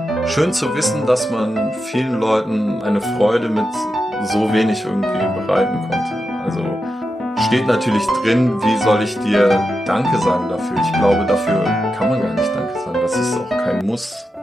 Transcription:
0.08 0.27 E2 medium
0.08 0.16 D5 medium
0.17 0.23 C5 medium
0.22 0.64 D5 medium
0.29 0.48 G#4 medium
0.46 0.65 B3 soft
0.65 0.83 G#3 soft
0.65 0.83 B4 medium
0.83 1.01 A2 medium
0.83 1.05 C5 medium
1.02 1.21 A4 medium
1.19 1.40 C4 medium
1.19 1.57 D5 medium
1.38 1.58 A3 soft
1.56 1.76 C4 medium
1.56 3.00 E5 medium
1.76 1.96 E4 medium
1.93 2.13 A4 medium
2.13 2.32 C4 medium
2.31 2.50 A4 medium
2.49 2.69 C4 soft
2.67 2.87 E4 medium
2.86 3.04 A4 medium
3.02 3.21 B2 medium
3.02 3.58 F#5 medium
3.22 3.41 B4 medium
3.40 3.59 D#4 medium
3.56 3.77 B3 soft
3.56 3.76 A5 medium
3.74 3.95 D#4 medium
3.74 3.94 B5 medium
3.94 4.14 F#4 medium
3.94 4.13 A5 medium
4.12 4.33 B4 medium
4.12 4.31 F#5 medium
4.30 4.50 D#4 medium
4.30 4.49 G5 medium
4.48 4.67 A2 medium
4.48 4.81 F#5 medium
4.66 4.86 F#4 medium
4.86 5.05 B3 medium
5.03 5.22 F#3 medium
5.03 5.15 D#5 medium
5.14 5.22 F#5 medium
5.20 5.39 G2 medium
5.20 5.54 E5 medium
5.39 5.58 E4 medium
5.56 5.77 B3 medium
5.56 5.89 F#5 loud
5.74 5.94 E3 medium
5.92 6.13 B3 medium
5.92 6.79 G5 loud
6.11 6.31 E4 medium
6.28 6.48 B3 medium
6.47 6.67 E3 medium
6.65 6.84 E4 medium
6.82 7.02 B3 medium
7.02 7.21 E4 medium
7.20 7.38 B3 medium
7.37 7.55 A2 medium
7.37 7.88 A5 loud
7.56 7.75 G4 medium
7.73 7.93 C4 medium
7.91 8.11 G3 medium
7.91 8.10 B5 loud
8.09 8.28 C4 medium
8.09 8.63 C6 loud
8.28 8.47 E4 medium
8.47 8.65 G4 medium
8.62 8.81 C4 medium
8.62 8.81 A5 loud
8.81 8.99 A2 medium
8.81 9.13 F#5 loud
8.99 9.18 F#4 medium
9.16 9.35 B3 medium
9.34 9.52 F#3 medium
9.34 9.52 D#5 loud
9.50 9.69 G2 medium
9.50 10.05 G5 loud
9.69 9.88 E4 medium
9.86 10.06 B3 medium
10.05 10.24 E3 medium
10.05 10.23 A5 loud
10.22 10.42 B3 medium
10.22 10.55 B5 loud
10.42 10.61 E4 medium
10.58 10.78 B3 medium
10.76 10.95 E3 medium
10.76 10.95 A5 loud
10.94 11.12 E2 medium
10.94 11.12 G5 loud
11.11 11.31 E4 medium
11.11 11.30 F#5 loud
11.28 11.49 B3 medium
11.28 11.47 D5 loud
11.47 11.66 E3 medium
11.47 11.66 E5 loud
11.65 11.84 A2 medium
11.65 12.02 F#5 loud
11.84 12.03 A4 medium
12.01 12.22 C4 medium
12.01 12.39 E5 loud
12.20 12.40 A3 medium
12.37 12.59 C4 medium
12.37 12.95 D5 loud
12.57 12.77 F#4 medium
12.75 12.96 A4 medium
12.94 13.14 C4 medium
12.94 13.14 C5 medium
13.12 13.33 B2 medium
13.12 13.37 B4 medium
13.32 13.54 A4 medium
13.51 13.73 B3 medium
13.51 13.81 D#5 medium
13.72 13.81 A3 medium

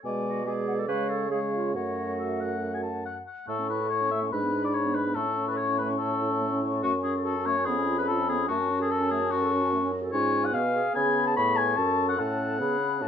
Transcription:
0.04 0.85 B2 soft
0.04 0.44 G#3 medium
0.04 0.44 D5 soft
0.04 0.43 G#5 soft
0.26 0.49 F#4 medium
0.46 0.87 G#3 soft
0.46 0.81 G#4 medium
0.46 0.90 D5 soft
0.46 0.53 G#5 soft
0.68 0.74 F#5 soft
0.79 0.87 A4 medium
0.88 1.77 C#3 soft
0.88 1.29 G#3 soft
0.88 1.11 B4 medium
0.88 1.30 C#5 soft
0.88 1.30 F5 soft
1.09 1.30 A4 medium
1.30 1.76 G#3 soft
1.30 1.41 G#4 soft
1.30 1.74 C#5 soft
1.30 1.73 F5 soft
1.53 1.74 F4 soft
1.74 3.27 F#2 soft
1.74 3.26 A3 soft
1.74 3.02 F#4 medium
1.74 2.13 C#5 soft
1.74 3.23 F#5 soft
2.19 2.42 E5 soft
2.41 2.73 F#5 soft
2.74 2.79 G#5 soft
2.83 3.04 A5 soft
3.05 3.15 F#5 medium
3.27 3.47 F#5 soft
3.47 4.28 A2 soft
3.47 4.33 A3 soft
3.47 3.61 A3 soft
3.47 3.67 A4 medium
3.47 4.34 C#6 soft
3.59 3.71 C#4 soft
3.70 3.82 E4 soft
3.70 3.89 B4 medium
3.81 3.92 A4 soft
3.89 4.02 E4 soft
3.89 4.10 C#5 medium
4.01 4.13 C#4 soft
4.11 4.24 A3 soft
4.11 4.21 E5 medium
4.22 4.31 C#4 soft
4.32 5.14 G#2 soft
4.32 4.44 G#3 soft
4.32 5.15 D4 soft
4.32 4.63 B4 medium
4.32 5.15 B5 soft
4.42 4.54 B3 soft
4.53 4.65 D4 soft
4.63 4.76 E4 soft
4.63 4.75 D5 medium
4.74 4.87 D4 soft
4.74 4.96 C#5 medium
4.85 4.97 B3 soft
4.94 5.08 G#3 soft
4.94 5.16 B4 medium
5.06 5.16 B3 soft
5.15 6.85 A2 soft
5.15 5.29 A3 soft
5.15 8.46 C#4 medium
5.15 5.47 A4 medium
5.15 7.68 C#6 soft
5.27 5.39 C#4 soft
5.37 5.49 E4 soft
5.48 5.60 A4 soft
5.48 5.56 B4 medium
5.56 5.70 E4 soft
5.56 5.77 C#5 medium
5.69 5.80 C#4 soft
5.78 5.91 A3 soft
5.78 5.88 B4 medium
5.90 5.99 C#4 soft
5.98 6.12 E4 soft
5.98 6.60 A4 medium
6.11 6.23 A4 soft
6.21 6.32 E4 soft
6.31 6.43 C#4 soft
6.41 6.54 A3 soft
6.53 6.64 C#4 soft
6.62 6.74 E4 soft
6.73 6.83 A4 soft
6.83 7.69 F#2 medium
6.83 6.95 A3 soft
6.83 6.92 F#4 medium
6.94 7.07 C#4 soft
7.03 7.17 F#4 soft
7.03 7.13 G#4 medium
7.15 7.27 A4 soft
7.25 7.37 F#4 soft
7.25 7.47 A4 medium
7.36 7.48 C#4 soft
7.46 7.59 A3 soft
7.46 7.67 C#5 medium
7.57 7.67 C#4 soft
7.65 8.49 F2 medium
7.65 7.79 B3 medium
7.65 7.97 G#4 medium
7.65 8.48 B5 medium
7.78 7.89 C#4 soft
7.88 8.00 F4 soft
7.98 8.10 G#4 soft
7.98 8.03 B4 medium
8.07 8.21 F4 soft
8.07 8.30 A4 medium
8.19 8.30 C#4 medium
8.28 8.41 B3 soft
8.28 8.48 G#4 medium
8.40 8.49 C#4 medium
8.48 10.10 F#2 medium
8.48 8.61 A3 medium
8.48 10.10 C#4 medium
8.48 8.79 F#4 medium
8.48 9.81 A5 medium
8.59 8.71 C#4 medium
8.70 8.82 F#4 soft
8.80 8.92 G#4 medium
8.80 8.92 A4 soft
8.90 9.01 F#4 soft
8.90 9.12 A4 medium
9.00 9.13 C#4 medium
9.10 9.23 A3 medium
9.10 9.32 G#4 medium
9.22 9.32 C#4 soft
9.31 9.92 F#4 medium
9.31 9.44 F#4 medium
9.42 9.54 A4 soft
9.52 9.64 F#4 soft
9.62 9.74 C#4 soft
9.73 9.84 A3 soft
9.83 9.94 C#4 medium
9.92 10.04 F#4 soft
10.02 10.12 A4 soft
10.12 10.51 G#2 medium
10.12 10.54 C#4 medium
10.12 10.51 F4 medium
10.12 10.46 C#5 medium
10.12 10.97 G#5 soft
10.45 10.56 F#5 medium
10.53 10.84 B2 medium
10.53 10.82 B3 medium
10.53 10.63 G#4 medium
10.53 10.94 F5 medium
10.74 11.35 G#4 medium
10.94 11.36 C#3 medium
10.94 11.79 B3 medium
10.94 11.26 G#5 medium
10.94 11.38 B5 medium
11.27 11.36 A5 medium
11.36 11.77 A2 medium
11.36 11.80 G#4 medium
11.36 11.58 B5 loud
11.36 12.21 C#6 medium
11.57 11.78 G#5 medium
11.76 12.18 F#2 medium
11.76 12.17 C#4 medium
11.76 12.60 A4 medium
11.76 12.08 A5 medium
12.09 12.18 F#5 medium
12.18 12.59 A2 medium
12.18 12.61 C#4 medium
12.18 13.07 F#5 medium
12.18 12.60 A5 soft
12.59 13.03 C#3 medium
12.59 12.79 B3 medium
12.59 13.03 G#4 medium
12.59 13.03 B5 medium
12.80 13.00 C#4 medium
13.01 13.07 A2 medium
13.01 13.07 C#4 medium
13.01 13.07 F#4 soft
13.01 13.07 A5 medium

